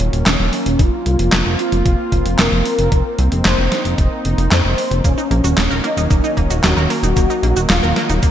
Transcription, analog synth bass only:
0.00 D#1
0.13 D#1
0.26 D#1
0.40 D#1
0.66 D#1
0.79 F1
1.06 C2
1.19 F1
1.33 F1
1.46 F1
1.72 F1
1.86 F1
2.12 F1
2.25 F1
2.39 F1
2.52 F1
2.79 F1
2.92 F1
3.19 C2
3.32 F1
3.45 F1
3.58 F1
3.85 F1
3.98 F1
4.25 F1
4.38 F1
4.51 F2
4.64 F1
4.91 F1
5.04 D#1
5.31 A#1
5.44 D#1
5.57 D#1
5.71 D#1
5.97 D#1
6.10 D#1
6.37 D#1
6.50 D#1
6.63 D#1
6.76 D#1
7.03 D#1
7.17 D#1
7.43 A#1
7.56 D#1
7.70 D#1
7.83 D#1
8.10 D#1
8.23 D#1

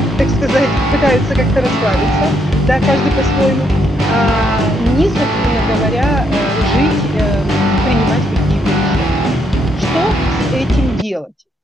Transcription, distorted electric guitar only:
0.20 A2 E3
0.48 A2 E3 A3
0.78 A2 E3 A3
1.06 A2 E3
1.37 A2 E3
1.66 A2 E3 A3
1.95 G2 D3 G3
2.24 G2 D3
2.53 G2 D3
2.82 G2 D3 G3
3.11 G2 D3 G3
3.41 G2 D3
3.70 G2 D3
3.99 G2 D3 G3
4.28 A2 E3 A3
4.58 A2 E3
4.87 A2 E3
5.15 A2 E3 A3
5.45 A2 E3 A3
5.74 A2 E3
6.03 A2 E3
6.32 A2 E3 A3
6.61 G2 D3 G3
6.91 G2 D3
7.20 G2 D3
7.49 G2 D3 G3
7.78 G2 D3 G3
8.08 G2 D3
8.37 G2 D3
8.66 G2 D3 G3
8.95 E2 B2 E3
9.25 E2 B2
9.54 E2 B2
9.83 E2 B2 E3
10.12 E2 B2 E3
10.41 E2 B2
10.70 E2 B2
10.99 E2

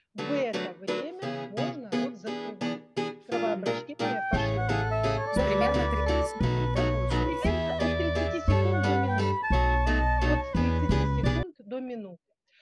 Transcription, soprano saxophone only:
4.33 C#5
4.69 A4
5.37 B4
6.06 A4
6.40 B4
6.76 C#5
7.11 B4
7.45 E5
7.79 D5
8.48 C#5
8.85 B4
9.52 C#5
9.86 D#5
10.19 C#5
10.54 B4
11.24 D5

